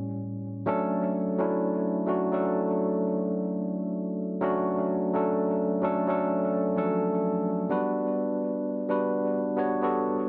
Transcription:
0.00 0.63 A2 medium
0.00 0.63 G3 medium
0.00 0.63 C#4 medium
0.66 1.25 F#3 loud
0.66 1.25 A3 loud
0.66 1.26 C#4 loud
0.66 1.26 D4 loud
0.66 1.26 A4 loud
1.38 1.95 F#3 medium
1.38 1.96 A3 medium
1.38 1.96 C#4 medium
1.38 1.96 D4 medium
1.38 1.97 E4 loud
2.06 2.28 F#3 medium
2.06 2.28 A3 medium
2.06 2.28 C#4 medium
2.06 2.29 D4 medium
2.06 2.29 F#4 loud
2.32 3.85 F#3 medium
2.32 3.85 A3 medium
2.32 3.85 C#4 medium
2.32 3.86 D4 medium
2.32 3.86 A4 loud
4.41 5.00 F#3 loud
4.41 5.00 A3 loud
4.41 5.01 C#4 loud
4.41 5.01 D4 loud
4.41 5.01 F#4 loud
5.13 5.71 F#3 loud
5.13 5.71 A3 medium
5.13 5.71 C#4 medium
5.13 5.71 D4 medium
5.13 5.72 A4 loud
5.82 6.03 F#3 medium
5.82 6.03 A3 medium
5.82 6.04 C#4 medium
5.82 6.04 D4 medium
5.82 6.04 A4 loud
6.07 6.64 F#3 medium
6.07 6.65 A3 medium
6.07 6.65 C#4 medium
6.07 6.65 D4 medium
6.07 6.66 A4 loud
6.76 6.83 F3 medium
6.76 7.55 A3 medium
6.76 7.55 C#4 medium
6.76 7.55 D4 medium
6.76 7.55 A4 loud
6.82 7.57 F#3 medium
7.69 8.66 G3 medium
7.69 8.66 B3 medium
7.69 8.67 D4 medium
7.69 8.67 F#4 medium
7.69 8.67 B4 loud
8.88 9.46 G3 loud
8.88 9.46 B3 medium
8.88 9.46 D4 medium
8.88 9.46 F#4 medium
8.88 9.47 B4 loud
9.57 9.78 G3 medium
9.57 9.78 B3 medium
9.57 9.78 D4 medium
9.57 9.79 F#4 medium
9.57 9.79 C#5 loud
9.82 10.28 G3 medium
9.82 10.28 B3 medium
9.82 10.28 D4 medium
9.82 10.28 F#4 medium
9.82 10.28 A4 loud

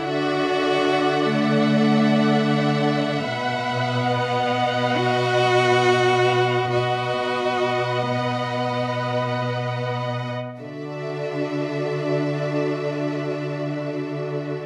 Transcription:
0.04 3.24 D3 soft
0.04 1.27 F#4 medium
0.04 3.25 A4 soft
0.04 3.25 D5 soft
0.04 4.08 E5 soft
0.04 3.25 F#5 soft
1.26 2.87 A3 medium
3.27 6.70 B2 soft
3.27 6.69 B4 soft
3.27 6.69 F#5 soft
3.27 6.70 F#5 soft
3.69 4.98 B3 medium
4.12 6.73 D#5 soft
4.97 6.72 F#4 medium
6.73 10.30 B2 soft
6.73 8.07 F#4 medium
6.73 10.31 B4 soft
6.73 10.30 D#5 soft
6.73 10.31 D#5 soft
6.73 10.31 F#5 soft
8.10 10.03 B3 soft
10.60 14.61 D3 soft
10.60 14.62 D4 soft
10.60 14.62 F#4 soft
10.60 14.62 A4 soft
10.60 14.62 D5 soft
10.60 14.62 E5 soft

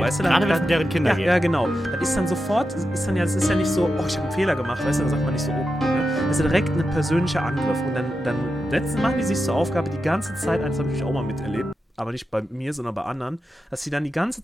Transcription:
0.00 0.56 G1 medium
0.00 0.62 D2 medium
0.00 0.23 D4 loud
0.00 0.61 B4 medium
0.00 0.62 F5 medium
0.00 0.17 G5 medium
0.06 0.35 B5 medium
0.23 1.65 C4 loud
0.23 0.53 F6 medium
0.43 0.60 G6 medium
0.61 3.37 C2 medium
0.78 1.06 G2 medium
0.95 1.23 C5 medium
1.13 1.41 D#5 medium
1.32 1.59 G5 medium
1.47 1.76 C6 medium
1.65 2.01 A#3 loud
1.65 1.94 D#6 medium
1.85 2.13 G6 medium
2.01 2.71 C4 loud
2.01 2.30 C6 medium
2.18 2.46 G5 medium
2.37 2.64 D#5 medium
2.55 2.82 C5 medium
2.73 3.00 G2 medium
2.91 3.18 C5 medium
3.08 3.35 G2 medium
3.27 3.42 C5 medium
3.41 4.77 C2 medium
3.41 4.80 D#4 loud
3.61 3.87 G2 medium
3.77 4.04 A4 medium
3.96 4.22 D#5 medium
4.13 4.39 G5 medium
4.28 4.56 A5 medium
4.45 4.73 D#6 medium
4.65 4.81 G6 medium
4.79 6.16 D2 medium
4.79 5.84 D4 loud
4.97 5.24 A2 medium
5.14 5.42 C5 medium
5.31 5.59 D#5 medium
5.49 5.77 F#5 medium
5.67 5.95 C6 medium
5.81 6.18 C4 loud
5.81 6.11 D#6 medium
6.00 6.19 F#6 medium
6.16 8.94 G1 medium
6.16 7.56 D4 loud
6.35 6.64 D2 medium
6.55 6.83 A#4 medium
6.70 6.99 D5 medium
6.88 7.16 G5 medium
7.06 7.34 A#5 medium
7.23 7.51 D6 medium
7.39 7.67 G6 medium
7.57 8.27 C4 loud
7.57 7.85 A#5 medium
7.78 8.04 G5 medium
7.93 8.21 D5 medium
8.11 8.39 A#4 medium
8.26 8.56 D2 medium
8.26 8.98 D4 loud
8.45 8.74 A#4 medium
8.62 8.91 D2 medium
8.81 8.99 A#4 medium
8.97 10.37 C2 medium
8.97 10.41 C4 loud
9.17 9.46 G2 medium
9.35 9.63 G4 medium
9.52 9.81 D#5 medium
9.70 9.99 G5 medium
9.89 10.17 D#5 medium
10.07 10.35 D#6 medium
10.26 10.43 G6 medium
10.42 11.73 C#2 medium
10.42 11.55 A3 loud
10.63 10.91 C#3 medium
10.82 11.10 G4 medium
11.00 11.29 E5 medium
11.17 11.47 A#5 medium
11.39 11.68 G5 soft
11.55 11.73 G3 medium
11.55 11.73 E6 medium

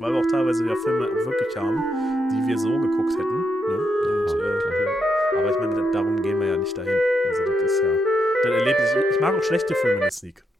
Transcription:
0.04 0.64 E4 medium
0.69 0.76 F#4 medium
0.84 1.01 A4 medium
1.00 1.15 G4 medium
1.15 1.22 A4 medium
1.30 1.44 B4 medium
1.61 1.79 E4 medium
1.77 1.94 D4 medium
1.93 2.54 C4 medium
2.55 3.18 E4 medium
3.16 3.64 F#4 medium
3.63 3.77 A4 medium
3.78 4.41 G#4 medium
4.40 4.70 A#4 medium
4.71 4.85 B4 medium
4.86 5.01 C#5 medium
5.01 5.31 D#5 medium
5.32 5.50 G4 medium
5.48 5.65 F#4 medium
5.63 6.23 E4 medium
6.24 6.63 G4 medium
6.86 7.32 B4 medium
7.31 7.45 A4 medium
7.46 8.05 G4 medium
8.05 8.34 A4 medium
8.35 8.49 B4 medium
8.50 8.65 C5 medium
8.66 8.95 D5 medium
8.96 9.27 G4 medium
9.26 9.70 A4 medium
9.71 9.84 C5 medium
9.85 9.92 B4 medium
10.01 10.08 D5 medium

